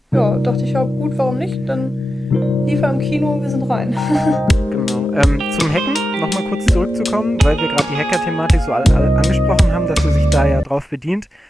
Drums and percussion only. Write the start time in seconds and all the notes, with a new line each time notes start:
4.50 kick, closed hi-hat
4.88 closed hi-hat
5.23 kick, closed hi-hat
5.60 cross-stick, closed hi-hat
5.96 closed hi-hat
6.32 closed hi-hat
6.68 kick, closed hi-hat
7.06 closed hi-hat
7.41 kick, closed hi-hat
7.78 cross-stick, closed hi-hat
8.13 closed hi-hat
8.50 kick, closed hi-hat
8.86 kick, closed hi-hat
9.24 closed hi-hat
9.59 kick, closed hi-hat
9.96 cross-stick, closed hi-hat
10.32 closed hi-hat